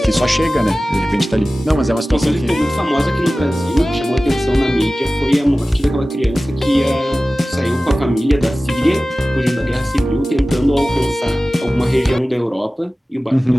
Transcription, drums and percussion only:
0.05 kick medium
0.16 snare loud
0.16 closed hi-hat medium
0.42 open hi-hat medium
0.68 closed hi-hat medium
0.94 snare soft
0.94 closed hi-hat medium
1.09 snare soft
1.20 snare loud
1.20 closed hi-hat medium
1.45 open hi-hat medium
1.70 kick loud
1.70 closed hi-hat medium
1.97 closed hi-hat medium
2.10 kick medium
2.22 snare loud
2.22 closed hi-hat medium
2.48 open hi-hat medium
2.73 closed hi-hat medium
3.00 closed hi-hat medium
3.26 snare loud
3.26 closed hi-hat medium
3.52 open hi-hat medium
3.77 kick loud
3.77 closed hi-hat medium
4.04 closed hi-hat medium
4.17 kick medium
4.29 snare loud
4.29 closed hi-hat medium
4.55 kick medium
4.55 closed hi-hat medium
4.80 closed hi-hat medium
5.06 closed hi-hat medium
5.32 snare loud
5.32 closed hi-hat medium
5.58 open hi-hat medium
5.72 kick medium
5.84 kick loud
5.84 closed hi-hat medium
6.10 closed hi-hat medium
6.24 kick medium
6.36 snare loud
6.36 closed hi-hat medium
6.61 open hi-hat medium
6.87 closed hi-hat medium
7.14 closed hi-hat medium
7.39 snare loud
7.39 closed hi-hat medium
7.65 open hi-hat medium
7.91 kick loud
7.91 closed hi-hat medium
8.17 closed hi-hat medium
8.31 kick medium
8.43 snare loud
8.43 closed hi-hat medium
8.69 open hi-hat medium
8.94 closed hi-hat medium
9.10 snare soft
9.21 closed hi-hat medium
9.46 snare loud
9.46 closed hi-hat medium
9.73 open hi-hat medium
9.98 kick loud
9.98 closed hi-hat medium
10.25 closed hi-hat medium
10.39 kick medium
10.51 snare loud
10.51 closed hi-hat medium
10.77 open hi-hat medium
11.02 closed hi-hat medium
11.28 closed hi-hat medium
11.54 snare loud
11.54 closed hi-hat medium
11.80 open hi-hat medium
12.05 kick loud
12.05 closed hi-hat medium

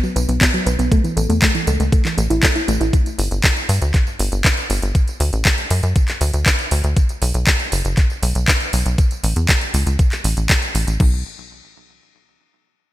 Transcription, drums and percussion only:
0.04 tambourine soft
0.16 closed hi-hat medium
0.16 tambourine medium
0.29 closed hi-hat medium
0.29 tambourine soft
0.41 kick loud
0.41 clap loud
0.41 closed hi-hat medium
0.41 tambourine soft
0.54 closed hi-hat soft
0.54 tambourine soft
0.67 closed hi-hat medium
0.67 tambourine medium
0.79 closed hi-hat medium
0.79 tambourine soft
0.92 kick loud
0.92 closed hi-hat medium
0.92 tambourine soft
1.04 closed hi-hat soft
1.04 tambourine soft
1.17 closed hi-hat medium
1.17 tambourine medium
1.30 closed hi-hat soft
1.30 tambourine soft
1.42 kick loud
1.42 clap loud
1.42 closed hi-hat medium
1.42 tambourine soft
1.55 closed hi-hat soft
1.55 tambourine soft
1.67 closed hi-hat medium
1.67 tambourine medium
1.80 closed hi-hat medium
1.80 tambourine soft
1.92 kick loud
1.92 closed hi-hat medium
1.92 tambourine soft
2.05 clap soft
2.05 closed hi-hat soft
2.05 tambourine soft
2.18 closed hi-hat medium
2.18 tambourine medium
2.30 closed hi-hat medium
2.30 tambourine soft
2.43 kick loud
2.43 clap loud
2.43 closed hi-hat medium
2.43 tambourine soft
2.56 closed hi-hat soft
2.56 tambourine soft
2.68 closed hi-hat medium
2.68 tambourine medium
2.81 closed hi-hat soft
2.81 tambourine soft
2.93 kick loud
2.93 closed hi-hat medium
2.93 tambourine soft
3.06 closed hi-hat soft
3.06 tambourine soft
3.19 open hi-hat loud
3.19 tambourine medium
3.31 closed hi-hat soft
3.31 tambourine soft
3.44 kick loud
3.44 clap loud
3.44 closed hi-hat medium
3.44 tambourine soft
3.56 closed hi-hat soft
3.56 tambourine soft
3.69 open hi-hat loud
3.69 tambourine medium
3.82 closed hi-hat medium
3.82 tambourine soft
3.94 kick loud
3.94 clap soft
3.94 closed hi-hat medium
3.94 tambourine soft
4.07 tambourine soft
4.19 open hi-hat loud
4.19 tambourine medium
4.32 closed hi-hat soft
4.32 tambourine soft
4.45 kick loud
4.45 clap loud
4.45 closed hi-hat medium
4.45 tambourine soft
4.57 closed hi-hat soft
4.57 tambourine soft
4.70 open hi-hat loud
4.70 tambourine medium
4.82 closed hi-hat soft
4.82 tambourine soft
4.95 kick loud
4.95 closed hi-hat medium
4.95 tambourine soft
5.08 closed hi-hat soft
5.08 tambourine soft
5.20 open hi-hat loud
5.20 tambourine medium
5.33 closed hi-hat soft
5.33 tambourine soft
5.45 kick loud
5.45 clap loud
5.45 closed hi-hat medium
5.45 tambourine soft
5.58 closed hi-hat soft
5.58 tambourine soft
5.70 open hi-hat loud
5.70 tambourine medium
5.83 closed hi-hat soft
5.83 tambourine soft
5.96 kick loud
5.96 closed hi-hat medium
5.96 tambourine soft
6.08 clap soft
6.08 closed hi-hat soft
6.08 tambourine soft
6.21 open hi-hat loud
6.21 tambourine medium
6.33 closed hi-hat medium
6.33 tambourine soft
6.46 kick loud
6.46 clap loud
6.46 closed hi-hat medium
6.46 tambourine soft
6.59 closed hi-hat soft
6.59 tambourine soft
6.71 open hi-hat loud
6.71 tambourine medium
6.84 closed hi-hat soft
6.84 tambourine soft
6.97 kick loud
6.97 closed hi-hat medium
6.97 tambourine soft
7.09 closed hi-hat soft
7.09 tambourine soft
7.22 open hi-hat loud
7.22 tambourine medium
7.34 closed hi-hat soft
7.34 tambourine soft
7.47 kick loud
7.47 clap loud
7.47 closed hi-hat medium
7.47 tambourine soft
7.59 closed hi-hat soft
7.59 tambourine soft
7.72 open hi-hat loud
7.72 tambourine medium
7.85 closed hi-hat medium
7.85 tambourine soft
7.97 kick loud
7.97 clap soft
7.97 closed hi-hat medium
7.97 tambourine soft
8.10 tambourine soft
8.23 open hi-hat loud
8.23 tambourine medium
8.35 closed hi-hat medium
8.35 tambourine soft
8.48 kick loud
8.48 clap loud
8.48 closed hi-hat medium
8.48 tambourine soft
8.60 closed hi-hat soft
8.60 tambourine soft
8.73 open hi-hat loud
8.73 tambourine medium
8.86 closed hi-hat medium
8.86 tambourine soft
8.98 kick loud
8.98 closed hi-hat medium
8.98 tambourine soft
9.11 closed hi-hat soft
9.11 tambourine soft
9.24 open hi-hat loud
9.24 tambourine medium
9.36 closed hi-hat medium
9.36 tambourine soft
9.49 kick loud
9.49 clap loud
9.49 closed hi-hat medium
9.49 tambourine soft
9.61 closed hi-hat soft
9.61 tambourine soft
9.74 open hi-hat loud
9.74 tambourine medium
9.87 closed hi-hat medium
9.87 tambourine soft
9.99 kick loud
9.99 closed hi-hat medium
9.99 tambourine soft
10.12 clap soft
10.12 closed hi-hat soft
10.12 tambourine soft
10.24 open hi-hat loud
10.24 tambourine medium
10.37 closed hi-hat medium
10.37 tambourine soft
10.50 kick loud
10.50 clap loud
10.50 closed hi-hat medium
10.50 tambourine soft
10.62 closed hi-hat soft
10.62 tambourine soft
10.75 open hi-hat loud
10.75 tambourine medium
10.88 closed hi-hat medium
10.88 tambourine soft
11.00 kick loud
11.00 crash medium

